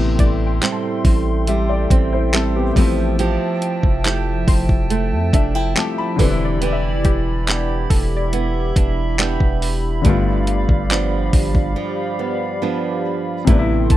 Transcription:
Already playing: 808-style bass A1, nylon-string guitar A2 E4, grand piano C3 G3 A3 B3 E4, analog synth pad A4 E5 G5 C6
0.19 808-style bass A1, synth pluck D5, kick, closed hi-hat
0.47 synth pluck G5
0.62 nylon-string guitar G3 C4 E4, clap, closed hi-hat
0.72 synth pluck A5
1.05 808-style bass A1, kick, open hi-hat
1.47 nylon-string guitar G3, grand piano G4 E5, closed hi-hat
1.69 grand piano D5
1.90 808-style bass A1, nylon-string guitar C4, kick, closed hi-hat
2.13 grand piano E4 C5
2.33 nylon-string guitar G3 C4 E4, grand piano C4 A4, clap, closed hi-hat
2.56 grand piano B3 G4
2.73 808-style bass A1, grand piano F3 G3 A3, nylon-string guitar F3, analog synth pad F3 A5, kick, open hi-hat
2.79 grand piano C4 E4
3.19 nylon-string guitar F3 G4, closed hi-hat
3.62 closed hi-hat
3.83 808-style bass F1, kick
4.05 nylon-string guitar A3 E4 G4, clap, closed hi-hat
4.48 808-style bass F1, synth pluck C5, kick, open hi-hat
4.69 kick
4.90 nylon-string guitar A3, closed hi-hat
5.12 808-style bass F2
5.33 808-style bass F1, nylon-string guitar D4, grand piano E5, kick, closed hi-hat
5.55 nylon-string guitar E4, grand piano G5
5.75 grand piano F3 G3 A3 C4 G4 A5, nylon-string guitar A3 E4 G4, clap, closed hi-hat
5.98 grand piano B5
6.16 808-style bass E1, grand piano D3 G3 B4, nylon-string guitar E3, analog synth pad E4 G4 D5 B5, synth pluck A4, kick, open hi-hat
6.22 grand piano C4 D4
6.30 grand piano E4
6.45 synth pluck D5
6.62 nylon-string guitar E3 G4, closed hi-hat
6.73 synth pluck E5
6.84 808-style bass F1
7.05 808-style bass E1, synth pluck G4, kick, closed hi-hat
7.47 nylon-string guitar B3 D4 G4, clap, closed hi-hat
7.90 808-style bass E1, synth pluck A4, analog synth pad E5, kick, open hi-hat
8.17 synth pluck D5
8.33 nylon-string guitar B3, closed hi-hat
8.76 808-style bass E1, nylon-string guitar D4, kick, closed hi-hat
9.19 nylon-string guitar B3 D4 G4, synth pluck D5, clap, closed hi-hat
9.40 808-style bass E1, kick
9.62 open hi-hat
10.02 808-style bass G1, nylon-string guitar G2 D4, grand piano D3 G3 A3, analog synth pad G4 D5 F5, kick, closed hi-hat
10.08 grand piano B3 F4
10.47 closed hi-hat
10.69 808-style bass G1, kick
10.90 nylon-string guitar F3 B3 D4, synth pluck D5, clap, closed hi-hat
11.33 808-style bass G1, kick, open hi-hat
11.55 808-style bass G1, kick
11.76 nylon-string guitar F3
12.19 nylon-string guitar B3
12.62 nylon-string guitar F3 B3 D4
13.45 808-style bass A1, nylon-string guitar A2 E4, grand piano C3 G3 A3, analog synth pad A4 E5 G5 C6, kick, closed hi-hat
13.50 grand piano B3 D4
13.59 grand piano E4
13.90 808-style bass A1, synth pluck A5, kick, closed hi-hat

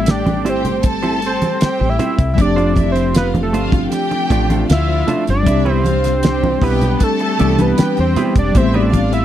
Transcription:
Already playing: fretless electric bass A1, tine electric piano G3 A3 C4 G4, string machine A3 C4 G4, analog synth lead E5
0.06 violin section G4 G5, analog synth lead D5, snare, closed hi-hat, muted conga
0.26 muted clean electric guitar stroke, closed hi-hat, muted conga, high conga, low conga
0.44 fretless electric bass G1, clean electric guitar C4 E4 G4 C5, violin section G4 G5, closed hi-hat
0.49 analog synth lead C5
0.64 muted clean electric guitar stroke, closed hi-hat, low conga
0.83 violin section A4 A5, muted clean electric guitar stroke, kick, closed hi-hat, muted conga
1.03 clean electric guitar C4 E4 G4 C5, closed hi-hat, muted conga
1.22 muted clean electric guitar stroke, closed hi-hat
1.26 analog synth lead C5
1.41 muted clean electric guitar stroke, closed hi-hat, high conga
1.60 violin section G4 G5, muted fretless electric bass stroke, snare, closed hi-hat
1.80 fretless electric bass A1, muted clean electric guitar stroke
1.89 analog synth lead E5
1.99 clean electric guitar C4 E4 G4 C5, closed hi-hat, low conga
2.18 fretless electric bass C2, muted clean electric guitar stroke, kick, closed hi-hat
2.34 tine electric piano F3 A3, violin section D4 D5, analog synth lead E5, muted clean electric guitar stroke
2.38 fretless electric bass F1, string machine F3 C4 D4 A4, tine electric piano C4 D4, analog synth lead D5, kick, closed hi-hat, muted conga
2.42 tine electric piano G4
2.56 clean electric guitar A3 D4 F4 C5, closed hi-hat
2.76 violin section E4 E5, kick, closed hi-hat, high conga
2.92 analog synth lead C5, muted clean electric guitar stroke, closed hi-hat
3.14 violin section F4 F5, analog synth lead B4, snare, closed hi-hat
3.34 muted clean electric guitar stroke, closed hi-hat, muted conga, high conga, low conga
3.43 analog synth lead A4
3.53 fretless electric bass G1, clean electric guitar A3 D4 F4 C5, violin section F4 F5, closed hi-hat
3.72 muted clean electric guitar stroke, kick, closed hi-hat, low conga
3.91 violin section G4 G5, muted clean electric guitar stroke, closed hi-hat, muted conga
4.11 muted clean electric guitar stroke, closed hi-hat, muted conga
4.30 fretless electric bass A1, clean electric guitar A3 D4 F4 D5, kick, closed hi-hat
4.50 clean electric guitar A3 D4 F4 C5, closed hi-hat, high conga
4.69 fretless electric bass D2, violin section F4 F5, analog synth lead E5, snare, closed hi-hat, muted conga
4.88 muted clean electric guitar stroke
5.07 clean electric guitar A3 D4 F4 C5, closed hi-hat, low conga
5.27 fretless electric bass G1, analog synth lead D5, muted clean electric guitar stroke, closed hi-hat
5.43 fretless electric bass C2, tine electric piano G3 C4, string machine G3 C4 G4, violin section E4 E5, muted clean electric guitar stroke, kick, closed hi-hat, muted conga
5.49 tine electric piano D4 G4
5.65 clean electric guitar B3 E4 G4 B4, muted conga
5.71 analog synth lead C5
5.84 violin section F4 F5, analog synth lead C5, closed hi-hat, high conga
6.04 muted clean electric guitar stroke, snare, closed hi-hat
6.23 violin section G4 G5, snare, closed hi-hat, muted conga
6.43 muted clean electric guitar stroke, muted conga, high conga, low conga
6.62 fretless electric bass B1, clean electric guitar B3 E4 G4 B4, violin section G4 G5, analog synth lead B4, kick, open hi-hat
6.81 muted clean electric guitar stroke, closed hi-hat, low conga
7.00 violin section A4 A5, analog synth lead A4, muted clean electric guitar stroke, kick, closed hi-hat
7.19 analog synth lead A4, muted clean electric guitar stroke, closed hi-hat
7.38 fretless electric bass C2, tine electric piano E3 G3 C4 D4 G4, clean electric guitar B3 E4 G4 D5, closed hi-hat
7.59 clean electric guitar B3 E4 G4 B4, analog synth lead B4, closed hi-hat, high conga
7.77 violin section G4 G5, muted fretless electric bass stroke, snare, closed hi-hat, muted conga
7.97 fretless electric bass E2, analog synth lead C5, muted clean electric guitar stroke, closed hi-hat
8.16 clean electric guitar B3 E4 G4 B4, closed hi-hat, low conga
8.36 fretless electric bass E1, analog synth lead D5, muted clean electric guitar stroke, kick, closed hi-hat
8.52 fretless electric bass A1, tine electric piano G3 A3 B3, string machine A3, violin section E4 E5, muted clean electric guitar stroke, kick, closed hi-hat, muted conga
8.57 tine electric piano C4 G4, analog synth lead C5
8.74 clean electric guitar A3 E4 G4 C5, analog synth lead D5, muted conga
8.93 violin section F4 F5, kick, closed hi-hat, high conga
9.12 analog synth lead E5, muted clean electric guitar stroke, closed hi-hat

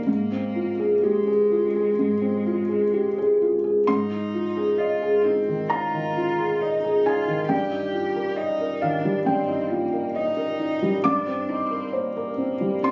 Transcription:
0.07 felt piano G#2, cello A#3
0.32 felt piano C4
0.55 felt piano F4
0.80 felt piano G#4
1.03 cello G#3, felt piano G4
1.27 felt piano G#4
1.52 felt piano F4
1.76 felt piano G#4
1.99 felt piano G#2
2.21 felt piano C4
2.46 felt piano F4
2.69 felt piano G#4
2.94 felt piano G4
3.18 felt piano G#4
3.42 felt piano F4
3.64 felt piano G#4
3.87 felt piano G#2 C6, cello D#4
4.11 felt piano D#4
4.34 felt piano F4
4.57 felt piano G#4
4.78 cello F4, felt piano D#5
5.02 felt piano G#4
5.23 cello C4, felt piano D#4
5.49 felt piano D#3
5.69 felt piano D#4 A#5, cello F4
5.94 felt piano D#3
6.17 felt piano F4
6.39 felt piano G#4
6.61 cello D#4, felt piano D#5
6.84 felt piano G#4
7.06 felt piano D#4 G#5, cello F4
7.27 felt piano D#3
7.49 felt piano G2 G5, cello G4
7.72 felt piano D#4
7.93 felt piano F4
8.16 felt piano A#4
8.36 cello D#4, felt piano D#5
8.60 felt piano A#4
8.81 felt piano D#3 F5, cello D4
9.05 felt piano G3
9.26 felt piano G2 G5, cello C4
9.49 felt piano D#4
9.70 cello A#3, felt piano F4
9.93 felt piano A#4
10.15 cello D#4, felt piano D#5
10.37 felt piano A#4
10.60 felt piano D#4
10.82 felt piano G3
11.04 felt piano G2 D6, cello D4
11.27 felt piano C4
11.49 cello C4, felt piano D#4
11.71 felt piano A#4
11.93 cello A#3, felt piano C5
12.17 felt piano A#4
12.38 felt piano C4
12.61 felt piano G3
12.83 felt piano C4 C6, cello D4

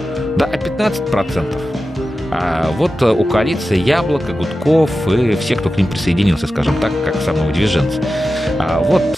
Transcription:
Already playing: picked electric bass C2, steel-string acoustic guitar C3 G3 C4 D#4, clean electric guitar C3 C4, soft synth lead A#4
0.15 picked electric bass C2, steel-string acoustic guitar G3 C4 D#4, kick, closed hi-hat
0.39 picked electric bass C2, steel-string acoustic guitar C3 G3 C4 D#4, soft synth lead C5, kick, closed hi-hat
0.61 picked electric bass C2, clean electric guitar C4, soft synth lead C5, kick, closed hi-hat
0.83 picked electric bass C2, steel-string acoustic guitar C3 G3 C4 D#4, soft synth lead A#4, snare, closed hi-hat
1.06 picked electric bass C2, steel-string acoustic guitar G3 C4 D#4, clean electric guitar A#3, closed hi-hat
1.18 clean electric guitar C4
1.29 picked electric bass C2, steel-string acoustic guitar C3 G3 C4 D#4, soft synth lead A4, kick, closed hi-hat
1.51 picked electric bass C2, clean electric guitar C4, kick, closed hi-hat
1.73 picked electric bass C2, steel-string acoustic guitar C3 G3 C4 D#4, snare, closed hi-hat
1.95 picked electric bass C2, steel-string acoustic guitar G3 C4 D#4, soft synth lead G4, kick, closed hi-hat
2.18 picked electric bass C2, steel-string acoustic guitar C3 G3 C4 D#4, soft synth lead G4, kick, closed hi-hat
2.40 picked electric bass C2, clean electric guitar C4, kick, closed hi-hat
2.62 picked electric bass C2, steel-string acoustic guitar C3 G3 C4 D#4, snare, closed hi-hat
2.85 picked electric bass F1, clean electric guitar F2, steel-string acoustic guitar F3 A3 C4, kick, closed hi-hat
3.07 steel-string acoustic guitar F2 C3 F3 A3 C4, soft synth lead F4, closed hi-hat
3.29 picked electric bass F1, clean electric guitar A3, kick, closed hi-hat
3.52 picked electric bass F1, steel-string acoustic guitar C3 F3 A3 C4, soft synth lead A4, snare, closed hi-hat
3.75 picked electric bass F1, steel-string acoustic guitar F3 A3 C4, kick, closed hi-hat
3.96 picked electric bass F1, steel-string acoustic guitar F2 C3 F3 A3 C4, soft synth lead C5, kick, closed hi-hat
4.20 picked electric bass F1, clean electric guitar A3, kick, closed hi-hat
4.42 picked electric bass F1, steel-string acoustic guitar C3 F3 A3 C4, soft synth lead C5, snare, closed hi-hat
4.65 picked electric bass F1, clean electric guitar A3, soft synth lead A#4, closed hi-hat
4.87 picked electric bass G1, steel-string acoustic guitar G2 D3 F3 A#3 D4, kick, closed hi-hat
5.10 picked electric bass G1, clean electric guitar A#3, kick, closed hi-hat
5.32 picked electric bass G1, steel-string acoustic guitar D3 F3 A#3 D4, snare, closed hi-hat
5.55 picked electric bass G1, steel-string acoustic guitar F3 A#3 D4, kick, closed hi-hat
5.78 picked electric bass G1, steel-string acoustic guitar G2 D3 F3 A#3 D4, kick, closed hi-hat
6.00 picked electric bass G1, clean electric guitar A#3, kick, closed hi-hat
6.22 kick, crash
6.65 picked electric bass C2, steel-string acoustic guitar C3 G3 A#3 D#4, upright piano C4 D#4 A#4, kick, crash
6.90 picked electric bass C2, steel-string acoustic guitar G3 A#3 D#4, soft synth lead A#4, hi-hat pedal, open hi-hat
7.13 picked electric bass C2, steel-string acoustic guitar C3 G3 A#3 D#4, soft synth lead A#4, snare, hi-hat pedal, open hi-hat
7.36 picked electric bass C2, steel-string acoustic guitar G3 A#3 D#4, hi-hat pedal, open hi-hat
7.57 picked electric bass C2, clean electric guitar G3, soft synth lead C5, kick, hi-hat pedal, open hi-hat
7.79 picked electric bass C2, clean electric guitar D#4, kick, hi-hat pedal, open hi-hat
8.02 picked electric bass C2, steel-string acoustic guitar C3 G3 A#3 D#4, soft synth lead D#5, snare, hi-hat pedal, open hi-hat
8.24 picked electric bass C2, steel-string acoustic guitar G3 A#3 D#4, hi-hat pedal, open hi-hat
8.46 picked electric bass C2, steel-string acoustic guitar C3 G3 A#3 D#4, soft synth lead C5, kick, hi-hat pedal, open hi-hat
8.68 picked electric bass C2, steel-string acoustic guitar G3 A#3 D#4, soft synth lead D5, kick, hi-hat pedal, open hi-hat
8.90 picked electric bass C2, steel-string acoustic guitar C3 G3 A#3 D#4, snare, hi-hat pedal, open hi-hat

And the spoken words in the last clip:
да, а 15% а вот э, у коалиции Яблоко, Гудков и все, кто к ним присоединился, скажем так, как самовыдвиженцы. А вот